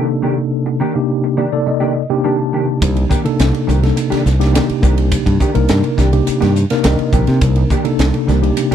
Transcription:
Already playing: tine electric piano C3 A#3 D4 D#4 A4
0.08 muted clean electric guitar stroke
0.22 clean electric guitar D#3 A#3 D4 G4
0.37 muted clean electric guitar stroke
0.66 muted clean electric guitar stroke
0.80 clean electric guitar D#3 A#3 D4 G4
0.95 tine electric piano C3 A#3 D4 D#4 G4, muted clean electric guitar stroke
1.24 muted clean electric guitar stroke
1.37 clean electric guitar D#3 A#3 D4 G4, tine electric piano D5
1.52 tine electric piano C3 A#3 D#4 A4 D5, muted clean electric guitar stroke
1.66 tine electric piano D#5, muted clean electric guitar stroke
1.80 clean electric guitar D#3 A#3 D4 G4
1.95 muted clean electric guitar stroke
2.10 tine electric piano C3 A#3 D4 D#4 G4 G5
2.24 clean electric guitar D#3 A#3 D4 G4, tine electric piano A5
2.39 muted clean electric guitar stroke
2.53 clean electric guitar D#3 A#3 D4 G4
2.68 muted clean electric guitar stroke
2.82 fingered electric bass C2, kick, hi-hat pedal, ride
2.96 muted clean electric guitar stroke, ride
3.10 clean electric guitar D#3 A#3 D4 G4, kick, hi-hat pedal
3.24 tine electric piano C3 A#3 D4 D#4 A4, muted clean electric guitar stroke, ride
3.39 fingered electric bass C2, snare, hi-hat pedal, ride
3.53 muted clean electric guitar stroke, ride
3.67 fingered electric bass C2, clean electric guitar D#3 A#3 D4 G4, hi-hat pedal
3.82 tine electric piano C3 A#3 D4 D#4 A4, muted clean electric guitar stroke, snare, ride
3.96 muted clean electric guitar stroke, hi-hat pedal, ride
4.10 clean electric guitar D#3 A#3 D4 G4, muted fingered electric bass stroke, snare, ride
4.24 fingered electric bass C2, muted clean electric guitar stroke, snare, hi-hat pedal
4.40 tine electric piano C3 A#3 D4 D#4 G4, snare, ride
4.53 clean electric guitar D#3 A#3 D4 G4, snare, hi-hat pedal, ride
4.67 muted clean electric guitar stroke, muted fingered electric bass stroke, ride
4.82 fingered electric bass C2, clean electric guitar D#3 A#3 D4 G4, kick, hi-hat pedal
4.97 muted clean electric guitar stroke, ride
5.12 kick, hi-hat pedal, ride
5.26 fingered electric bass G2, muted clean electric guitar stroke, kick, ride
5.40 clean electric guitar D#3 A#3 D4 G4, kick, hi-hat pedal
5.55 fingered electric bass C2, tine electric piano C3 A#3 D4 D#4 A#4, muted clean electric guitar stroke, ride
5.68 fingered electric bass G2, snare, hi-hat pedal, ride
5.83 muted clean electric guitar stroke, ride
5.97 fingered electric bass C2, clean electric guitar D#3 A#3 D4 G4, kick, snare, hi-hat pedal
6.13 tine electric piano C3 A#3 D4 D#4 G4, muted clean electric guitar stroke, ride
6.27 muted clean electric guitar stroke, muted fingered electric bass stroke, hi-hat pedal, ride
6.41 fingered electric bass G2, clean electric guitar D#3 A#3 D4 G4, snare, ride
6.55 muted clean electric guitar stroke, hi-hat pedal
6.70 tine electric piano C3 A#3 D4 D#4 A#4, snare, ride
6.83 fingered electric bass C2, clean electric guitar D#3 A#3 D4 G4, tine electric piano D#5, snare, hi-hat pedal, ride
6.98 muted clean electric guitar stroke, muted fingered electric bass stroke, ride
7.12 fingered electric bass A#1, clean electric guitar D#3 A#3 D4 G4, tine electric piano G5, kick, hi-hat pedal
7.27 fingered electric bass C3, muted clean electric guitar stroke, snare, ride
7.41 fingered electric bass C2, kick, hi-hat pedal, ride
7.56 muted clean electric guitar stroke, ride
7.70 clean electric guitar D#3 A#3 D4 G4, kick, hi-hat pedal
7.85 tine electric piano C3 A#3 D4 D#4 A4, muted clean electric guitar stroke, ride
7.99 fingered electric bass C2, snare, hi-hat pedal, ride
8.13 muted clean electric guitar stroke, ride
8.27 fingered electric bass C2, clean electric guitar D#3 A#3 D4 G4, snare, hi-hat pedal
8.42 tine electric piano C3 A#3 D4 D#4 G4, muted clean electric guitar stroke, ride
8.57 muted clean electric guitar stroke, hi-hat pedal, ride

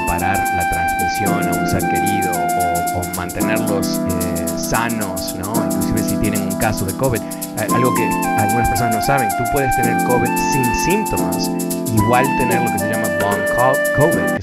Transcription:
Already playing: grand piano F3 A3 C4 D4 E4, flute A5
0.08 shaker
0.19 flute G5, shaker
0.35 shaker
0.46 shaker
0.61 shaker
0.73 shaker
0.88 shaker
0.99 shaker
1.15 shaker
1.25 grand piano E3 F3 A3 C4 D4, flute F5, shaker
1.42 shaker
1.53 shaker
1.69 shaker
1.80 flute G5, shaker
1.96 shaker
2.07 shaker
2.22 shaker
2.33 flute F5, shaker
2.49 shaker
2.60 shaker
2.75 shaker
2.87 shaker
3.03 shaker
3.14 shaker
3.30 shaker
3.40 grand piano E3 G3 B3 D4 E4, shaker
3.57 shaker
3.67 shaker
3.83 shaker
3.94 shaker
4.10 shaker
4.21 shaker
4.36 shaker
4.48 shaker
4.64 shaker
4.75 shaker
4.90 shaker
5.02 shaker
5.17 shaker
5.28 shaker
5.44 shaker
5.54 grand piano E3 G3 B3 D4 E4, shaker
5.71 shaker
5.82 shaker
5.97 shaker
6.08 shaker
6.24 shaker
6.35 shaker
6.51 shaker
6.62 shaker
6.78 shaker
6.89 shaker
7.04 shaker
7.16 shaker
7.31 shaker
7.42 shaker
7.58 shaker
7.68 grand piano F3 A3 C4 D4 E4, flute C6, shaker
7.85 shaker
7.96 flute A5, shaker
8.12 shaker
8.23 flute G5, shaker
8.39 shaker
8.50 shaker
8.65 shaker
8.76 flute F5, shaker
8.92 shaker
9.03 flute G5, shaker
9.18 shaker
9.30 flute F5, shaker
9.46 shaker
9.57 flute G5, shaker
9.72 shaker
9.82 grand piano F3 A3 C4 D4 G4, shaker
9.99 shaker
10.10 shaker
10.26 flute A5, shaker
10.37 shaker
10.53 shaker
10.64 shaker
10.79 shaker
10.90 shaker
11.06 shaker
11.17 grand piano F3 A3 C4 D4 E4, shaker
11.33 shaker
11.44 shaker
11.60 shaker
11.71 shaker
11.87 shaker
11.97 grand piano E3 G3 B3 D4 E4, flute B5, shaker
12.14 shaker
12.24 flute A5, shaker
12.40 shaker
12.51 flute G5, shaker
12.67 shaker
12.78 flute D5, shaker
12.94 shaker
13.05 shaker
13.21 cross-stick, shaker
13.32 cross-stick, shaker
13.47 shaker
13.59 shaker
13.74 shaker
13.85 shaker
14.01 shaker
14.11 grand piano E3 G3 B3 D4 F#4, shaker
14.21 grand piano G4
14.28 shaker

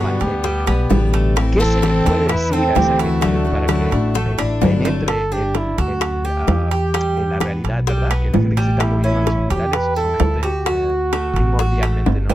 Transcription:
Already playing: upright bass G2, steel-string acoustic guitar B2 D3 G3, trumpet B3, cuban tres D4, muted trumpet F#4
0.00 steel-string acoustic guitar B3 G4
0.20 upright bass D2, steel-string acoustic guitar G3 B3 G4, trumpet B3, muted trumpet G4, high bongo, high timbale
0.43 cuban tres G3, muted steel-string acoustic guitar stroke, high bongo
0.66 upright bass B1, steel-string acoustic guitar G3 B3 G4, cuban tres B3, high bongo, high timbale, claves
0.89 upright bass A1, steel-string acoustic guitar B2 D3 G3 B3 G4, high bongo, low bongo, low timbale
1.14 cuban tres A3, high timbale
1.36 steel-string acoustic guitar E3 A3 C4 E4, high bongo, high timbale, claves
1.59 steel-string acoustic guitar A3 C4 E4, trumpet C4, cuban tres E4, muted trumpet A4, high bongo
1.82 steel-string acoustic guitar E3 A3 C4 E4, cuban tres C4, high bongo, high timbale, low timbale
2.05 upright bass E2, steel-string acoustic guitar C4 E4, cuban tres E4, high bongo, high timbale
2.28 trumpet E4, muted trumpet B4, muted steel-string acoustic guitar stroke, high bongo, high timbale, claves
2.52 steel-string acoustic guitar A3 C4 E4, trumpet C4, cuban tres C4, muted trumpet A4, high bongo
2.75 upright bass D2, steel-string acoustic guitar E3 A3 C4 E4, trumpet C4, muted trumpet G4, high bongo, low bongo, high timbale, low timbale
2.99 trumpet A3, cuban tres E4, muted trumpet F#4, high timbale
3.21 steel-string acoustic guitar D3 F#3 A3 D4 E4, cuban tres A3, high bongo, high timbale, claves
3.45 steel-string acoustic guitar A3 D4 E4, high bongo
3.68 steel-string acoustic guitar D3 F#3 A3 D4 E4, cuban tres E4, high bongo, high timbale, low timbale, claves
3.91 upright bass A1, steel-string acoustic guitar A3 D4 E4, high bongo, high timbale
4.14 cuban tres A3, muted steel-string acoustic guitar stroke, high bongo
4.38 upright bass A1, steel-string acoustic guitar A3 D4 E4, cuban tres D4, high bongo, high timbale, claves
4.61 upright bass G1, steel-string acoustic guitar D3 F#3 A3 D4 E4, high bongo, low bongo, low timbale
4.85 cuban tres A3, high timbale
5.08 muted trumpet A4, high bongo, high timbale, claves
5.32 cuban tres D4, muted trumpet G4, high bongo
5.55 muted trumpet E4, high bongo, high timbale, low timbale
5.78 upright bass D2, muted trumpet F#4, cuban tres A4, high bongo, high timbale
6.01 high bongo, high timbale, claves
6.24 cuban tres G4, muted trumpet G4, high bongo
6.47 upright bass E2, high bongo, low bongo, high timbale, low timbale
6.71 cuban tres G4, muted trumpet G4, high timbale
6.94 cuban tres G3, high bongo, high timbale, claves
7.17 high bongo
7.40 cuban tres B3, high bongo, high timbale, low timbale, claves
7.64 upright bass B1, high bongo, high timbale
7.87 cuban tres G3, high bongo
8.10 cuban tres B3, high bongo, high timbale, claves
8.34 upright bass A1, high bongo, low bongo, low timbale
8.57 cuban tres G3, high timbale
8.80 muted trumpet E4, high bongo, high timbale, claves
9.03 cuban tres C#4, muted trumpet E4, high bongo
9.27 high bongo, high timbale, low timbale
9.50 upright bass E2, muted trumpet G4, cuban tres G4, high bongo, high timbale
9.73 muted trumpet B4, high bongo, high timbale, claves
9.96 cuban tres E4, muted trumpet A4, high bongo
10.20 upright bass D2, high bongo, low bongo, high timbale, low timbale
10.43 cuban tres F#4, muted trumpet G4, high timbale
10.66 cuban tres F#4, muted trumpet F#4, high bongo, high timbale, claves
10.90 high bongo
11.13 cuban tres A3, high bongo, high timbale, low timbale, claves
11.36 upright bass A1, high bongo, high timbale
11.59 cuban tres F#4, high bongo
11.83 cuban tres A3, high bongo, high timbale, claves
12.06 upright bass G1, high bongo, low bongo, high timbale
12.29 cuban tres G3, low timbale

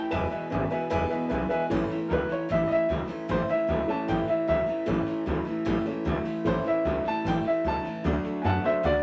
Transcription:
Already playing: steel-string acoustic guitar A3 C#4 E4, clean electric guitar G5
0.11 upright bass E1, steel-string acoustic guitar E2 B2 E3 G#3 B3 E4, clean electric guitar E2 B2 G#5, upright piano B4 E5 G#5
0.30 clean electric guitar E2 B2, steel-string acoustic guitar E3 G#3 B3 E4, upright piano B4 E5 G#5, muted upright bass stroke
0.50 upright bass G#1, clean electric guitar E2 C#3, steel-string acoustic guitar E3 G#3 B3 E4, upright piano B4 E5 G#5
0.70 clean electric guitar E2 B2, steel-string acoustic guitar E3 G#3 B3 E4, upright piano B4 E5 G#5, muted upright bass stroke
0.90 upright bass E1, steel-string acoustic guitar E2 B2 E3 G#3 B3 E4, clean electric guitar E2 B2, upright piano B4 E5 G#5
1.10 clean electric guitar E2 B2, steel-string acoustic guitar E3 G#3 B3 E4, upright piano B4 E5 G#5, muted upright bass stroke
1.29 upright bass B1, clean electric guitar E2 C#3, steel-string acoustic guitar E3 G#3 B3 E4, upright piano B4 E5 G#5
1.49 clean electric guitar E2 B2, steel-string acoustic guitar E3 G#3 B3 E4, upright piano B4 E5 G#5, muted upright bass stroke
1.70 upright bass A1, clean electric guitar A2 E3, steel-string acoustic guitar A2 E3 A3 C#4 E4, upright piano E3 A3 C#4
1.90 clean electric guitar A2 E3, steel-string acoustic guitar A3 C#4 E4, muted upright bass stroke
2.09 upright bass C#2, clean electric guitar A2 F#3, steel-string acoustic guitar E3 A3 C#4, upright piano A#4
2.13 steel-string acoustic guitar E4, upright piano B4
2.29 clean electric guitar A2 E3, steel-string acoustic guitar A3 C#4 E4, upright piano C#5, muted upright bass stroke
2.49 upright bass A1, steel-string acoustic guitar A2 E3 A3 C#4 E4, clean electric guitar A2 E3, upright piano E5
2.68 clean electric guitar A2 E3, steel-string acoustic guitar A3 C#4 E4, upright piano D#5, muted upright bass stroke
2.72 upright piano E5
2.89 upright bass C#2, clean electric guitar A2 F#3, steel-string acoustic guitar E3 A3 C#4 E4
3.08 clean electric guitar A2 E3, steel-string acoustic guitar A3 C#4 E4, muted upright bass stroke
3.28 upright bass A1, steel-string acoustic guitar A2 E3 A3 C#4 E4, clean electric guitar A2 E3, upright piano C5
3.48 clean electric guitar A2 E3, steel-string acoustic guitar A3 C#4 E4, upright piano E5, muted upright bass stroke
3.67 upright bass C#2, clean electric guitar A2 F#3, steel-string acoustic guitar E3 A3 C#4 E4
3.88 clean electric guitar A2 E3, upright piano E3 A3 C#4 A5, steel-string acoustic guitar A3 C#4 E4, muted upright bass stroke
4.08 upright bass A1, clean electric guitar A2 E3, steel-string acoustic guitar A2 E3 A3 C#4 E4, upright piano G5
4.28 clean electric guitar A2 E3, steel-string acoustic guitar A3 C#4 E4, upright piano E5, muted upright bass stroke
4.47 upright bass C#2, clean electric guitar A2 F#3, steel-string acoustic guitar E3 A3 C#4 E4, upright piano E5
4.66 clean electric guitar A2 E3, steel-string acoustic guitar A3 C#4 E4, muted upright bass stroke
4.86 upright bass A1, steel-string acoustic guitar A2 E3 A3 C#4 E4, clean electric guitar A2 E3, upright piano E3 A3 C#4
5.06 clean electric guitar A2 E3, steel-string acoustic guitar A3 C#4 E4, muted upright bass stroke
5.26 upright bass C#2, clean electric guitar A2 F#3, steel-string acoustic guitar E3 A3 C#4 E4
5.45 clean electric guitar A2 E3, steel-string acoustic guitar A3 C#4 E4, muted upright bass stroke
5.65 upright bass A1, steel-string acoustic guitar A2 E3 A3 C#4 E4, clean electric guitar A2 E3
5.86 clean electric guitar A2 E3, upright piano E3 A3 C#4, steel-string acoustic guitar A3 C#4 E4, muted upright bass stroke
6.05 upright bass C#2, clean electric guitar A2 F#3, steel-string acoustic guitar E3 A3 C#4 E4
6.25 clean electric guitar A2 E3, steel-string acoustic guitar A3 C#4 E4, muted upright bass stroke
6.45 upright bass A1, clean electric guitar A2 E3, steel-string acoustic guitar A2 E3 A3 C#4 E4, upright piano E3 A3 C#4 C5
6.64 clean electric guitar A2 E3, steel-string acoustic guitar A3 C#4 E4, upright piano E5, muted upright bass stroke
6.85 upright bass C#2, clean electric guitar A2 F#3, steel-string acoustic guitar E3 A3 C#4 E4
7.04 clean electric guitar A2 E3, steel-string acoustic guitar A3 C#4 E4, upright piano A5, muted upright bass stroke
7.25 upright bass A1, clean electric guitar A2 E3, steel-string acoustic guitar A2 E3 A3 C#4 E4, upright piano G5
7.44 clean electric guitar A2 E3, steel-string acoustic guitar A3 C#4 E4, upright piano E5, muted upright bass stroke
7.64 upright bass C#2, clean electric guitar A2 F#3, steel-string acoustic guitar E3 A3 C#4 E4, upright piano A5
7.83 clean electric guitar A2 E3, steel-string acoustic guitar A3 C#4 E4, muted upright bass stroke
8.04 upright bass D2, clean electric guitar D3 A3, steel-string acoustic guitar D3 A3 D4 F#4, upright piano F#3 A3 D4
8.24 clean electric guitar D3 A3, steel-string acoustic guitar A3 D4 F#4, muted upright bass stroke
8.42 upright bass F#2, clean electric guitar D3 B3, steel-string acoustic guitar D3 A3 D4, upright piano F#5 G#5
8.46 steel-string acoustic guitar F#4, upright piano A5
8.64 clean electric guitar D3 A3, upright piano F#3 A3 D4 C5 E5, steel-string acoustic guitar A3 D4 F#4, muted upright bass stroke
8.83 upright bass D2, clean electric guitar D3 A3, steel-string acoustic guitar D3 A3 D4 F#4, upright piano F#4 D5

